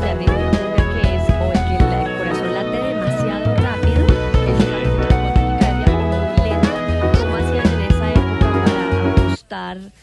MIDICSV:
0, 0, Header, 1, 7, 480
1, 0, Start_track
1, 0, Key_signature, 4, "major"
1, 0, Tempo, 508475
1, 19, Time_signature, 4, 2, 24, 8
1, 8840, End_track
2, 0, Start_track
2, 0, Title_t, "Lead electric guitar"
2, 0, Program_c, 0, 29
2, 34, Note_on_c, 0, 76, 89
2, 97, Note_off_c, 0, 76, 0
2, 269, Note_on_c, 0, 75, 90
2, 745, Note_off_c, 0, 75, 0
2, 748, Note_on_c, 0, 73, 84
2, 984, Note_off_c, 0, 73, 0
2, 988, Note_on_c, 0, 76, 100
2, 1430, Note_off_c, 0, 76, 0
2, 1468, Note_on_c, 0, 78, 104
2, 1944, Note_on_c, 0, 73, 91
2, 1957, Note_off_c, 0, 78, 0
2, 2165, Note_off_c, 0, 73, 0
2, 2185, Note_on_c, 0, 75, 87
2, 3385, Note_on_c, 0, 71, 94
2, 3584, Note_off_c, 0, 75, 0
2, 3860, Note_off_c, 0, 71, 0
2, 3871, Note_on_c, 0, 71, 103
2, 4103, Note_off_c, 0, 71, 0
2, 4106, Note_on_c, 0, 69, 88
2, 4170, Note_off_c, 0, 69, 0
2, 4351, Note_on_c, 0, 71, 100
2, 4829, Note_on_c, 0, 78, 108
2, 4839, Note_off_c, 0, 71, 0
2, 5506, Note_off_c, 0, 78, 0
2, 5549, Note_on_c, 0, 76, 99
2, 6267, Note_off_c, 0, 76, 0
2, 6270, Note_on_c, 0, 75, 102
2, 6711, Note_off_c, 0, 75, 0
2, 6749, Note_on_c, 0, 71, 96
2, 7165, Note_on_c, 0, 73, 63
2, 7170, Note_off_c, 0, 71, 0
2, 7225, Note_off_c, 0, 73, 0
2, 7228, Note_on_c, 0, 71, 95
2, 7705, Note_off_c, 0, 71, 0
2, 7708, Note_on_c, 0, 70, 100
2, 7947, Note_off_c, 0, 70, 0
2, 7951, Note_on_c, 0, 68, 85
2, 8187, Note_off_c, 0, 68, 0
2, 8191, Note_on_c, 0, 70, 91
2, 8657, Note_off_c, 0, 70, 0
2, 8668, Note_on_c, 0, 70, 95
2, 8840, Note_off_c, 0, 70, 0
2, 8840, End_track
3, 0, Start_track
3, 0, Title_t, "Grand piano"
3, 0, Program_c, 1, 0
3, 0, Control_c, 1, 64, 127
3, 0, Note_on_c, 1, 52, 71
3, 0, Note_on_c, 1, 59, 86
3, 0, Note_on_c, 1, 64, 78
3, 0, Note_on_c, 1, 66, 80
3, 0, Note_on_c, 1, 68, 97
3, 162, Note_off_c, 1, 59, 0
3, 164, Note_off_c, 1, 64, 0
3, 165, Note_off_c, 1, 66, 0
3, 168, Note_off_c, 1, 68, 0
3, 254, Note_on_c, 1, 59, 69
3, 258, Note_on_c, 1, 64, 63
3, 260, Note_on_c, 1, 66, 60
3, 264, Note_on_c, 1, 68, 76
3, 462, Note_off_c, 1, 52, 0
3, 1028, Note_off_c, 1, 59, 0
3, 1030, Note_off_c, 1, 64, 0
3, 1031, Note_off_c, 1, 66, 0
3, 1033, Note_off_c, 1, 68, 0
3, 1694, Note_on_c, 1, 59, 76
3, 1698, Note_on_c, 1, 63, 67
3, 1699, Note_on_c, 1, 47, 62
3, 1702, Note_on_c, 1, 66, 68
3, 1706, Note_on_c, 1, 69, 84
3, 1713, Control_c, 1, 64, 0
3, 1877, Control_c, 1, 64, 127
3, 2082, Note_off_c, 1, 59, 0
3, 2084, Note_off_c, 1, 63, 0
3, 2086, Note_off_c, 1, 66, 0
3, 2088, Note_off_c, 1, 69, 0
3, 2173, Note_on_c, 1, 59, 70
3, 2178, Note_on_c, 1, 63, 66
3, 2181, Note_on_c, 1, 66, 65
3, 2184, Note_on_c, 1, 69, 80
3, 2381, Note_off_c, 1, 47, 0
3, 2948, Note_off_c, 1, 59, 0
3, 2950, Note_off_c, 1, 63, 0
3, 2952, Note_off_c, 1, 66, 0
3, 2953, Note_off_c, 1, 69, 0
3, 3856, Note_on_c, 1, 59, 72
3, 3859, Note_on_c, 1, 63, 67
3, 3861, Note_on_c, 1, 47, 64
3, 3862, Note_on_c, 1, 66, 66
3, 3867, Note_on_c, 1, 69, 78
3, 3872, Control_c, 1, 64, 0
3, 4058, Control_c, 1, 64, 127
3, 4147, Note_off_c, 1, 59, 0
3, 4148, Note_off_c, 1, 63, 0
3, 4150, Note_off_c, 1, 66, 0
3, 4152, Note_off_c, 1, 69, 0
3, 4216, Note_on_c, 1, 59, 73
3, 4220, Note_on_c, 1, 63, 66
3, 4223, Note_on_c, 1, 66, 68
3, 4228, Note_on_c, 1, 69, 80
3, 4542, Note_off_c, 1, 47, 0
3, 4603, Note_off_c, 1, 59, 0
3, 4605, Note_off_c, 1, 63, 0
3, 4607, Note_off_c, 1, 66, 0
3, 4609, Note_off_c, 1, 69, 0
3, 4695, Note_on_c, 1, 59, 76
3, 4699, Note_on_c, 1, 63, 68
3, 4703, Note_on_c, 1, 66, 64
3, 4707, Note_on_c, 1, 69, 82
3, 5469, Note_off_c, 1, 59, 0
3, 5470, Note_off_c, 1, 63, 0
3, 5473, Note_off_c, 1, 66, 0
3, 5474, Note_off_c, 1, 69, 0
3, 5535, Note_on_c, 1, 59, 76
3, 5540, Note_on_c, 1, 52, 63
3, 5541, Note_on_c, 1, 64, 66
3, 5546, Note_on_c, 1, 66, 68
3, 5550, Control_c, 1, 64, 0
3, 5600, Note_off_c, 1, 66, 0
3, 5603, Note_on_c, 1, 68, 80
3, 5705, Control_c, 1, 64, 127
3, 6019, Note_off_c, 1, 59, 0
3, 6022, Note_off_c, 1, 64, 0
3, 6053, Note_off_c, 1, 68, 0
3, 6134, Note_on_c, 1, 59, 70
3, 6139, Note_on_c, 1, 63, 68
3, 6142, Note_on_c, 1, 64, 67
3, 6146, Note_on_c, 1, 68, 84
3, 6222, Note_off_c, 1, 52, 0
3, 6522, Note_off_c, 1, 59, 0
3, 6525, Note_off_c, 1, 63, 0
3, 6526, Note_off_c, 1, 64, 0
3, 6528, Note_off_c, 1, 68, 0
3, 6615, Note_on_c, 1, 59, 77
3, 6618, Note_on_c, 1, 63, 70
3, 6621, Note_on_c, 1, 52, 70
3, 6625, Note_on_c, 1, 66, 86
3, 7388, Note_off_c, 1, 59, 0
3, 7390, Note_off_c, 1, 63, 0
3, 7391, Note_off_c, 1, 52, 0
3, 7394, Note_off_c, 1, 66, 0
3, 7692, Note_on_c, 1, 61, 75
3, 7696, Note_on_c, 1, 64, 65
3, 7700, Note_on_c, 1, 66, 69
3, 7703, Note_on_c, 1, 70, 84
3, 7712, Control_c, 1, 64, 0
3, 7888, Control_c, 1, 64, 127
3, 7985, Note_off_c, 1, 61, 0
3, 7987, Note_off_c, 1, 64, 0
3, 7989, Note_off_c, 1, 66, 0
3, 7990, Note_off_c, 1, 70, 0
3, 8052, Note_on_c, 1, 61, 75
3, 8055, Note_on_c, 1, 64, 67
3, 8059, Note_on_c, 1, 66, 69
3, 8063, Note_on_c, 1, 70, 78
3, 8441, Note_off_c, 1, 61, 0
3, 8443, Note_off_c, 1, 64, 0
3, 8445, Note_off_c, 1, 66, 0
3, 8447, Note_off_c, 1, 70, 0
3, 8536, Note_on_c, 1, 61, 79
3, 8539, Note_on_c, 1, 64, 71
3, 8543, Note_on_c, 1, 66, 70
3, 8547, Note_on_c, 1, 70, 84
3, 8840, Note_off_c, 1, 61, 0
3, 8840, Note_off_c, 1, 64, 0
3, 8840, Note_off_c, 1, 66, 0
3, 8840, Note_off_c, 1, 70, 0
3, 8840, End_track
4, 0, Start_track
4, 0, Title_t, "Clean electric guitar"
4, 0, Program_c, 2, 27
4, 18, Note_on_c, 2, 54, 82
4, 261, Note_on_c, 2, 64, 58
4, 499, Note_on_c, 2, 68, 68
4, 728, Note_off_c, 2, 64, 0
4, 739, Note_on_c, 2, 64, 61
4, 978, Note_on_c, 2, 59, 70
4, 1207, Note_off_c, 2, 68, 0
4, 1218, Note_on_c, 2, 68, 64
4, 1454, Note_off_c, 2, 59, 0
4, 1457, Note_on_c, 2, 59, 59
4, 1693, Note_off_c, 2, 54, 0
4, 1697, Note_on_c, 2, 54, 83
4, 1747, Note_off_c, 2, 64, 0
4, 1747, Note_off_c, 2, 68, 0
4, 1933, Note_off_c, 2, 54, 0
4, 1937, Note_on_c, 2, 54, 83
4, 2177, Note_on_c, 2, 63, 60
4, 2417, Note_on_c, 2, 69, 71
4, 2445, Note_off_c, 2, 59, 0
4, 2653, Note_off_c, 2, 63, 0
4, 2657, Note_on_c, 2, 63, 62
4, 2898, Note_on_c, 2, 59, 67
4, 3134, Note_off_c, 2, 69, 0
4, 3137, Note_on_c, 2, 69, 64
4, 3374, Note_off_c, 2, 59, 0
4, 3378, Note_on_c, 2, 59, 62
4, 3616, Note_off_c, 2, 63, 0
4, 3619, Note_on_c, 2, 63, 62
4, 3848, Note_off_c, 2, 54, 0
4, 3859, Note_on_c, 2, 54, 76
4, 3906, Note_off_c, 2, 69, 0
4, 4095, Note_off_c, 2, 59, 0
4, 4099, Note_on_c, 2, 59, 57
4, 4341, Note_on_c, 2, 69, 67
4, 4369, Note_off_c, 2, 63, 0
4, 4580, Note_on_c, 2, 63, 62
4, 4816, Note_off_c, 2, 59, 0
4, 4820, Note_on_c, 2, 59, 67
4, 5049, Note_off_c, 2, 69, 0
4, 5061, Note_on_c, 2, 69, 66
4, 5296, Note_off_c, 2, 63, 0
4, 5300, Note_on_c, 2, 63, 64
4, 5536, Note_off_c, 2, 59, 0
4, 5540, Note_on_c, 2, 59, 85
4, 5587, Note_off_c, 2, 54, 0
4, 5588, Note_off_c, 2, 69, 0
4, 5768, Note_off_c, 2, 59, 0
4, 5779, Note_on_c, 2, 59, 79
4, 6008, Note_off_c, 2, 59, 0
4, 6019, Note_on_c, 2, 59, 62
4, 6259, Note_on_c, 2, 66, 68
4, 6379, Note_off_c, 2, 66, 0
4, 6379, Note_on_c, 2, 68, 59
4, 6495, Note_off_c, 2, 63, 0
4, 6498, Note_on_c, 2, 63, 60
4, 6727, Note_off_c, 2, 59, 0
4, 6738, Note_on_c, 2, 59, 68
4, 6975, Note_off_c, 2, 68, 0
4, 6979, Note_on_c, 2, 66, 66
4, 7100, Note_off_c, 2, 66, 0
4, 7100, Note_on_c, 2, 68, 55
4, 7210, Note_off_c, 2, 63, 0
4, 7221, Note_on_c, 2, 63, 59
4, 7450, Note_off_c, 2, 68, 0
4, 7461, Note_on_c, 2, 68, 71
4, 7703, Note_on_c, 2, 52, 85
4, 7747, Note_off_c, 2, 59, 0
4, 7748, Note_off_c, 2, 63, 0
4, 7748, Note_off_c, 2, 68, 0
4, 7940, Note_on_c, 2, 58, 61
4, 8180, Note_on_c, 2, 66, 68
4, 8419, Note_on_c, 2, 61, 60
4, 8648, Note_off_c, 2, 58, 0
4, 8659, Note_on_c, 2, 58, 66
4, 8840, Note_off_c, 2, 52, 0
4, 8840, Note_off_c, 2, 58, 0
4, 8840, Note_off_c, 2, 61, 0
4, 8840, Note_off_c, 2, 66, 0
4, 8840, End_track
5, 0, Start_track
5, 0, Title_t, "String machine"
5, 0, Program_c, 3, 50
5, 0, Note_on_c, 3, 52, 81
5, 0, Note_on_c, 3, 59, 75
5, 0, Note_on_c, 3, 66, 77
5, 0, Note_on_c, 3, 68, 94
5, 1680, Note_off_c, 3, 52, 0
5, 1680, Note_off_c, 3, 66, 0
5, 1680, Note_off_c, 3, 68, 0
5, 1696, Note_on_c, 3, 57, 84
5, 1696, Note_on_c, 3, 63, 89
5, 3821, Note_off_c, 3, 59, 0
5, 3836, Note_off_c, 3, 57, 0
5, 3836, Note_off_c, 3, 63, 0
5, 3860, Note_on_c, 3, 57, 81
5, 3860, Note_on_c, 3, 59, 77
5, 3861, Note_on_c, 3, 63, 88
5, 5523, Note_off_c, 3, 57, 0
5, 5523, Note_off_c, 3, 63, 0
5, 5535, Note_on_c, 3, 52, 84
5, 5535, Note_on_c, 3, 68, 95
5, 7662, Note_off_c, 3, 59, 0
5, 7675, Note_off_c, 3, 52, 0
5, 7675, Note_off_c, 3, 68, 0
5, 7698, Note_on_c, 3, 64, 77
5, 7698, Note_on_c, 3, 70, 88
5, 7699, Note_on_c, 3, 54, 80
5, 7699, Note_on_c, 3, 61, 72
5, 8840, Note_off_c, 3, 54, 0
5, 8840, Note_off_c, 3, 61, 0
5, 8840, Note_off_c, 3, 64, 0
5, 8840, Note_off_c, 3, 70, 0
5, 8840, End_track
6, 0, Start_track
6, 0, Title_t, "Fretless electric bass"
6, 0, Program_c, 4, 35
6, 0, Note_on_c, 4, 28, 91
6, 124, Note_off_c, 4, 28, 0
6, 257, Note_on_c, 4, 28, 95
6, 517, Note_off_c, 4, 28, 0
6, 738, Note_on_c, 4, 28, 91
6, 911, Note_off_c, 4, 28, 0
6, 977, Note_on_c, 4, 28, 99
6, 1151, Note_off_c, 4, 28, 0
6, 1218, Note_on_c, 4, 28, 98
6, 1391, Note_off_c, 4, 28, 0
6, 1459, Note_on_c, 4, 28, 97
6, 1632, Note_off_c, 4, 28, 0
6, 1698, Note_on_c, 4, 35, 96
6, 1871, Note_off_c, 4, 35, 0
6, 3857, Note_on_c, 4, 35, 103
6, 4031, Note_off_c, 4, 35, 0
6, 4096, Note_on_c, 4, 35, 91
6, 4357, Note_off_c, 4, 35, 0
6, 4578, Note_on_c, 4, 35, 88
6, 4751, Note_off_c, 4, 35, 0
6, 4816, Note_on_c, 4, 35, 97
6, 4990, Note_off_c, 4, 35, 0
6, 5057, Note_on_c, 4, 35, 96
6, 5231, Note_off_c, 4, 35, 0
6, 5299, Note_on_c, 4, 35, 102
6, 5472, Note_off_c, 4, 35, 0
6, 5539, Note_on_c, 4, 40, 102
6, 5884, Note_off_c, 4, 40, 0
6, 6017, Note_on_c, 4, 40, 104
6, 6277, Note_off_c, 4, 40, 0
6, 6498, Note_on_c, 4, 40, 91
6, 6671, Note_off_c, 4, 40, 0
6, 6738, Note_on_c, 4, 40, 103
6, 6911, Note_off_c, 4, 40, 0
6, 6977, Note_on_c, 4, 40, 98
6, 7150, Note_off_c, 4, 40, 0
6, 7216, Note_on_c, 4, 40, 107
6, 7390, Note_off_c, 4, 40, 0
6, 7459, Note_on_c, 4, 40, 91
6, 7632, Note_off_c, 4, 40, 0
6, 7699, Note_on_c, 4, 42, 112
6, 7872, Note_off_c, 4, 42, 0
6, 7938, Note_on_c, 4, 42, 99
6, 8197, Note_off_c, 4, 42, 0
6, 8417, Note_on_c, 4, 42, 92
6, 8590, Note_off_c, 4, 42, 0
6, 8658, Note_on_c, 4, 42, 101
6, 8831, Note_off_c, 4, 42, 0
6, 8840, End_track
7, 0, Start_track
7, 0, Title_t, "Drums"
7, 18, Note_on_c, 9, 42, 80
7, 19, Note_on_c, 9, 56, 61
7, 113, Note_off_c, 9, 42, 0
7, 113, Note_off_c, 9, 56, 0
7, 258, Note_on_c, 9, 36, 84
7, 259, Note_on_c, 9, 42, 68
7, 260, Note_on_c, 9, 56, 70
7, 352, Note_off_c, 9, 36, 0
7, 354, Note_off_c, 9, 42, 0
7, 354, Note_off_c, 9, 56, 0
7, 498, Note_on_c, 9, 38, 108
7, 500, Note_on_c, 9, 42, 90
7, 500, Note_on_c, 9, 56, 70
7, 592, Note_off_c, 9, 38, 0
7, 594, Note_off_c, 9, 42, 0
7, 594, Note_off_c, 9, 56, 0
7, 737, Note_on_c, 9, 42, 66
7, 738, Note_on_c, 9, 36, 90
7, 832, Note_off_c, 9, 42, 0
7, 833, Note_off_c, 9, 36, 0
7, 978, Note_on_c, 9, 36, 81
7, 980, Note_on_c, 9, 42, 87
7, 980, Note_on_c, 9, 56, 65
7, 1073, Note_off_c, 9, 36, 0
7, 1074, Note_off_c, 9, 42, 0
7, 1074, Note_off_c, 9, 56, 0
7, 1218, Note_on_c, 9, 36, 84
7, 1219, Note_on_c, 9, 42, 50
7, 1313, Note_off_c, 9, 36, 0
7, 1313, Note_off_c, 9, 42, 0
7, 1458, Note_on_c, 9, 42, 108
7, 1458, Note_on_c, 9, 56, 72
7, 1459, Note_on_c, 9, 38, 102
7, 1553, Note_off_c, 9, 38, 0
7, 1553, Note_off_c, 9, 42, 0
7, 1553, Note_off_c, 9, 56, 0
7, 1698, Note_on_c, 9, 42, 63
7, 1699, Note_on_c, 9, 36, 107
7, 1792, Note_off_c, 9, 42, 0
7, 1793, Note_off_c, 9, 36, 0
7, 2898, Note_on_c, 9, 48, 58
7, 2993, Note_off_c, 9, 48, 0
7, 3018, Note_on_c, 9, 48, 54
7, 3112, Note_off_c, 9, 48, 0
7, 3257, Note_on_c, 9, 47, 63
7, 3351, Note_off_c, 9, 47, 0
7, 3377, Note_on_c, 9, 45, 86
7, 3471, Note_off_c, 9, 45, 0
7, 3616, Note_on_c, 9, 43, 97
7, 3710, Note_off_c, 9, 43, 0
7, 3736, Note_on_c, 9, 43, 89
7, 3830, Note_off_c, 9, 43, 0
7, 3856, Note_on_c, 9, 49, 99
7, 3857, Note_on_c, 9, 36, 118
7, 3858, Note_on_c, 9, 56, 65
7, 3950, Note_off_c, 9, 49, 0
7, 3952, Note_off_c, 9, 36, 0
7, 3953, Note_off_c, 9, 56, 0
7, 4097, Note_on_c, 9, 36, 83
7, 4098, Note_on_c, 9, 42, 74
7, 4100, Note_on_c, 9, 56, 75
7, 4191, Note_off_c, 9, 36, 0
7, 4192, Note_off_c, 9, 42, 0
7, 4194, Note_off_c, 9, 56, 0
7, 4338, Note_on_c, 9, 38, 112
7, 4339, Note_on_c, 9, 54, 74
7, 4339, Note_on_c, 9, 56, 75
7, 4340, Note_on_c, 9, 42, 98
7, 4432, Note_off_c, 9, 38, 0
7, 4433, Note_off_c, 9, 56, 0
7, 4434, Note_off_c, 9, 42, 0
7, 4434, Note_off_c, 9, 54, 0
7, 4575, Note_on_c, 9, 42, 73
7, 4669, Note_off_c, 9, 42, 0
7, 4817, Note_on_c, 9, 36, 90
7, 4817, Note_on_c, 9, 42, 88
7, 4819, Note_on_c, 9, 56, 70
7, 4911, Note_off_c, 9, 36, 0
7, 4912, Note_off_c, 9, 42, 0
7, 4914, Note_off_c, 9, 56, 0
7, 5057, Note_on_c, 9, 36, 88
7, 5057, Note_on_c, 9, 42, 54
7, 5151, Note_off_c, 9, 36, 0
7, 5151, Note_off_c, 9, 42, 0
7, 5295, Note_on_c, 9, 42, 108
7, 5296, Note_on_c, 9, 38, 108
7, 5297, Note_on_c, 9, 54, 59
7, 5298, Note_on_c, 9, 56, 71
7, 5390, Note_off_c, 9, 42, 0
7, 5391, Note_off_c, 9, 38, 0
7, 5391, Note_off_c, 9, 54, 0
7, 5393, Note_off_c, 9, 56, 0
7, 5537, Note_on_c, 9, 42, 71
7, 5539, Note_on_c, 9, 36, 102
7, 5631, Note_off_c, 9, 42, 0
7, 5633, Note_off_c, 9, 36, 0
7, 5778, Note_on_c, 9, 56, 62
7, 5779, Note_on_c, 9, 42, 83
7, 5872, Note_off_c, 9, 56, 0
7, 5873, Note_off_c, 9, 42, 0
7, 6018, Note_on_c, 9, 36, 88
7, 6019, Note_on_c, 9, 42, 71
7, 6021, Note_on_c, 9, 56, 76
7, 6112, Note_off_c, 9, 36, 0
7, 6114, Note_off_c, 9, 42, 0
7, 6116, Note_off_c, 9, 56, 0
7, 6138, Note_on_c, 9, 42, 54
7, 6232, Note_off_c, 9, 42, 0
7, 6259, Note_on_c, 9, 38, 108
7, 6260, Note_on_c, 9, 54, 72
7, 6261, Note_on_c, 9, 42, 96
7, 6261, Note_on_c, 9, 56, 69
7, 6353, Note_off_c, 9, 38, 0
7, 6354, Note_off_c, 9, 54, 0
7, 6355, Note_off_c, 9, 42, 0
7, 6355, Note_off_c, 9, 56, 0
7, 6378, Note_on_c, 9, 42, 57
7, 6473, Note_off_c, 9, 42, 0
7, 6498, Note_on_c, 9, 42, 72
7, 6593, Note_off_c, 9, 42, 0
7, 6738, Note_on_c, 9, 36, 89
7, 6740, Note_on_c, 9, 42, 91
7, 6740, Note_on_c, 9, 56, 69
7, 6832, Note_off_c, 9, 36, 0
7, 6834, Note_off_c, 9, 56, 0
7, 6835, Note_off_c, 9, 42, 0
7, 6980, Note_on_c, 9, 42, 53
7, 7075, Note_off_c, 9, 42, 0
7, 7218, Note_on_c, 9, 42, 107
7, 7218, Note_on_c, 9, 56, 73
7, 7219, Note_on_c, 9, 38, 105
7, 7220, Note_on_c, 9, 54, 62
7, 7313, Note_off_c, 9, 38, 0
7, 7313, Note_off_c, 9, 42, 0
7, 7313, Note_off_c, 9, 56, 0
7, 7314, Note_off_c, 9, 54, 0
7, 7458, Note_on_c, 9, 36, 96
7, 7459, Note_on_c, 9, 42, 71
7, 7553, Note_off_c, 9, 36, 0
7, 7553, Note_off_c, 9, 42, 0
7, 7699, Note_on_c, 9, 56, 62
7, 7700, Note_on_c, 9, 36, 122
7, 7702, Note_on_c, 9, 42, 86
7, 7793, Note_off_c, 9, 56, 0
7, 7794, Note_off_c, 9, 36, 0
7, 7796, Note_off_c, 9, 42, 0
7, 7938, Note_on_c, 9, 36, 91
7, 7938, Note_on_c, 9, 56, 72
7, 7942, Note_on_c, 9, 42, 70
7, 8032, Note_off_c, 9, 56, 0
7, 8033, Note_off_c, 9, 36, 0
7, 8036, Note_off_c, 9, 42, 0
7, 8059, Note_on_c, 9, 42, 57
7, 8153, Note_off_c, 9, 42, 0
7, 8178, Note_on_c, 9, 38, 119
7, 8179, Note_on_c, 9, 56, 72
7, 8180, Note_on_c, 9, 42, 98
7, 8180, Note_on_c, 9, 54, 74
7, 8273, Note_off_c, 9, 38, 0
7, 8273, Note_off_c, 9, 56, 0
7, 8274, Note_off_c, 9, 54, 0
7, 8275, Note_off_c, 9, 42, 0
7, 8298, Note_on_c, 9, 42, 62
7, 8393, Note_off_c, 9, 42, 0
7, 8416, Note_on_c, 9, 42, 72
7, 8510, Note_off_c, 9, 42, 0
7, 8657, Note_on_c, 9, 36, 90
7, 8658, Note_on_c, 9, 42, 86
7, 8658, Note_on_c, 9, 56, 69
7, 8752, Note_off_c, 9, 36, 0
7, 8752, Note_off_c, 9, 56, 0
7, 8753, Note_off_c, 9, 42, 0
7, 8840, End_track
0, 0, End_of_file